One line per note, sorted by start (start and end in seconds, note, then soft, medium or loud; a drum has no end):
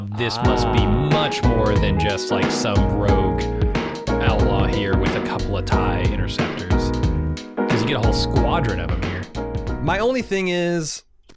0.44 1.01 G#1 loud
0.44 1.37 G#3 loud
0.44 1.37 B3 medium
0.44 1.37 D#4 medium
0.44 1.37 F#4 medium
0.44 1.07 F#4 loud
0.44 1.37 A#4 loud
0.44 kick loud
0.44 closed hi-hat medium
0.78 kick loud
0.78 closed hi-hat medium
1.11 1.40 G#4 medium
1.11 finger snap medium
1.11 snare loud
1.11 closed hi-hat medium
1.32 closed hi-hat medium
1.43 1.71 B1 loud
1.43 2.21 G#3 medium
1.43 2.21 B3 medium
1.43 2.22 D#4 medium
1.43 2.22 F#4 medium
1.43 1.73 B4 medium
1.43 2.22 B4 loud
1.43 kick medium
1.43 closed hi-hat medium
1.66 closed hi-hat soft
1.76 2.04 D#2 loud
1.76 1.95 A#4 medium
1.76 kick medium
1.76 closed hi-hat medium
1.97 2.08 G#4 medium
2.09 2.39 F#4 medium
2.09 closed hi-hat medium
2.30 2.40 G#3 medium
2.30 2.41 B3 medium
2.30 2.41 D#4 medium
2.30 2.41 F#4 medium
2.30 2.41 A#4 loud
2.42 2.73 G#3 medium
2.42 2.73 B3 medium
2.42 2.73 D#4 medium
2.42 2.73 F#4 medium
2.42 2.74 A#4 medium
2.42 finger snap medium
2.42 snare loud
2.42 closed hi-hat medium
2.75 3.60 A#1 loud
2.75 3.06 G#3 medium
2.75 3.06 A#3 medium
2.75 3.07 C#4 medium
2.75 3.07 D#4 medium
2.75 3.07 A#4 medium
2.75 kick medium
2.75 closed hi-hat medium
3.08 4.01 G#3 medium
3.08 4.01 A#3 medium
3.08 4.01 C#4 medium
3.08 4.02 D#4 medium
3.08 3.70 G#4 loud
3.08 4.02 A#4 loud
3.08 kick loud
3.08 closed hi-hat medium
3.41 closed hi-hat medium
3.62 kick loud
3.75 4.04 A#4 medium
3.75 finger snap medium
3.75 snare loud
3.75 closed hi-hat medium
3.95 closed hi-hat medium
4.07 4.35 A#1 loud
4.07 4.41 G#3 loud
4.07 4.39 A#3 medium
4.07 4.41 C#4 medium
4.07 4.40 D#4 medium
4.07 4.40 A#4 loud
4.07 4.37 C#5 medium
4.07 closed hi-hat medium
4.27 kick loud
4.27 closed hi-hat medium
4.39 4.68 B1 loud
4.39 4.89 F#3 loud
4.39 4.89 A#3 medium
4.39 4.89 B3 medium
4.39 4.89 D#4 medium
4.39 4.89 A#4 loud
4.39 kick medium
4.39 closed hi-hat medium
4.60 kick medium
4.73 4.91 B4 medium
4.73 closed hi-hat medium
4.91 5.66 F#3 loud
4.91 5.66 A#3 medium
4.91 5.66 B3 medium
4.91 5.66 D#4 medium
4.91 5.66 A#4 loud
4.91 kick loud
5.06 finger snap medium
5.06 snare loud
5.06 closed hi-hat medium
5.39 5.67 F#1 medium
5.39 closed hi-hat medium
5.71 6.29 G#1 loud
5.71 6.64 G#3 loud
5.71 6.65 B3 medium
5.71 6.65 D#4 medium
5.71 6.65 F#4 medium
5.71 6.65 A#4 loud
5.71 kick loud
5.71 closed hi-hat medium
6.05 kick loud
6.05 closed hi-hat medium
6.39 finger snap medium
6.39 snare loud
6.39 closed hi-hat medium
6.59 closed hi-hat medium
6.70 6.99 B1 loud
6.70 7.49 G#3 medium
6.70 7.49 B3 medium
6.70 7.49 D#4 medium
6.70 7.49 F#4 medium
6.70 7.49 A#4 loud
6.70 kick medium
6.70 closed hi-hat medium
6.94 closed hi-hat medium
7.03 7.32 D#2 loud
7.03 kick medium
7.03 closed hi-hat medium
7.37 closed hi-hat medium
7.57 7.68 G#3 loud
7.57 7.68 B3 medium
7.57 7.69 D#4 medium
7.57 7.69 F#4 medium
7.57 7.69 A#4 loud
7.70 8.01 G#3 medium
7.70 8.01 B3 medium
7.70 8.01 D#4 medium
7.70 8.01 F#4 medium
7.70 8.01 A#4 medium
7.70 finger snap medium
7.70 snare loud
7.70 closed hi-hat medium
8.03 8.88 A#1 medium
8.03 8.34 G#3 medium
8.03 8.34 A#3 medium
8.03 8.34 C#4 medium
8.03 8.34 D#4 medium
8.03 8.34 A#4 medium
8.03 kick medium
8.03 closed hi-hat medium
8.36 9.29 G#3 medium
8.36 9.29 A#3 medium
8.36 9.29 C#4 medium
8.36 9.29 D#4 medium
8.36 9.29 A#4 loud
8.36 kick loud
8.36 closed hi-hat medium
8.69 closed hi-hat medium
8.89 kick loud
8.89 snare soft
9.02 finger snap medium
9.02 snare loud
9.02 closed hi-hat medium
9.23 closed hi-hat medium
9.35 9.63 A#1 loud
9.35 9.68 G#3 medium
9.35 9.67 A#3 medium
9.35 9.68 C#4 medium
9.35 9.67 D#4 medium
9.35 9.68 A#4 loud
9.35 closed hi-hat medium
9.55 kick loud
9.55 closed hi-hat soft
9.67 9.95 B1 loud
9.67 10.16 F#3 loud
9.67 10.16 A#3 medium
9.67 10.16 B3 medium
9.67 10.17 D#4 medium
9.67 10.17 A#4 loud
9.67 kick medium
9.67 closed hi-hat medium
9.87 kick medium
10.01 closed hi-hat medium
10.19 10.33 F#3 loud
10.19 10.33 A#3 medium
10.19 10.33 B3 medium
10.19 10.33 D#4 medium
10.19 10.33 A#4 loud
10.19 kick loud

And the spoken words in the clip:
this must be Ah. much more than just like some rogue outlaw here with a couple of tie interceptors because you get a whole squadron of them here. My only thing is,